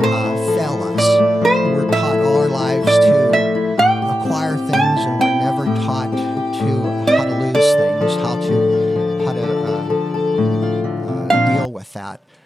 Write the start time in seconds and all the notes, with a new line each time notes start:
Already playing: C4
0.00 A2 A4 C5
0.24 E4
0.47 F3 A4
0.72 E4
0.94 A2
0.98 D5
1.19 A3
1.41 F3 C5
1.65 E4
1.88 A2 A4
1.92 E5
2.12 E4
2.34 F3 A4
2.60 E4
2.82 A2
2.87 D5
3.07 A3
3.29 F3 E5
3.55 E4
3.77 A2 G4 G5
4.02 G4
4.25 C4 G4
4.50 G4
4.72 A2 A5
4.96 E4
5.19 C4 G5
5.43 G4
5.66 A2 G4
5.90 G4
6.12 C4 G4
6.37 G4
6.60 A2
6.84 E4
7.07 C4 E5
7.32 G4
7.54 D3 A4 D5
7.78 A4
8.01 F3 A4
8.26 A4
8.48 A2
8.73 F4
8.96 F3
9.20 A4
9.43 D3 A4
9.67 A4
9.89 F3 A4
10.14 A4
10.38 A2
10.62 F4
10.84 D3
11.08 C3
11.30 A#2 F3 C4 D4 F4 F5
11.55 D4